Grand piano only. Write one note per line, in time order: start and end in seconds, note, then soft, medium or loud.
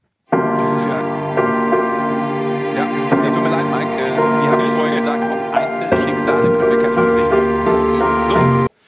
0.32 3.08 G1 soft
0.32 3.08 G2 medium
0.32 1.12 A#3 medium
0.32 1.12 F4 medium
0.32 1.12 G4 medium
1.37 1.64 A#3 medium
1.37 1.64 F4 medium
1.37 1.64 G4 medium
1.72 2.78 A#3 medium
1.72 2.78 F4 soft
1.72 2.78 G4 medium
3.12 5.87 G1 medium
3.12 5.88 G2 medium
3.12 3.91 A#3 medium
3.12 3.92 F4 medium
3.12 3.92 G4 medium
4.17 4.43 A#3 medium
4.17 4.44 F4 medium
4.17 4.44 A#4 medium
4.52 5.58 A#3 medium
4.52 5.58 F4 medium
4.52 5.58 G4 medium
5.22 5.54 G5 medium
5.56 5.89 F5 medium
5.92 6.92 G2 medium
5.92 6.18 A#3 medium
5.92 6.18 F4 medium
5.92 6.18 G4 medium
6.27 6.53 A#3 soft
6.27 6.53 F4 soft
6.27 6.53 G4 medium
6.61 6.88 A#3 medium
6.61 6.88 F4 soft
6.61 6.88 G4 medium
6.96 7.23 A#3 medium
6.96 7.23 F4 medium
6.96 7.23 G4 medium
7.31 7.58 A#3 medium
7.31 7.58 F4 medium
7.31 7.58 G4 medium
7.65 7.92 A#3 medium
7.65 7.93 F4 medium
7.65 7.93 A4 medium
8.00 8.27 A#3 medium
8.00 8.27 F4 medium
8.00 8.27 A#4 medium
8.35 8.62 A#3 medium
8.35 8.62 F4 medium
8.35 8.62 A#4 medium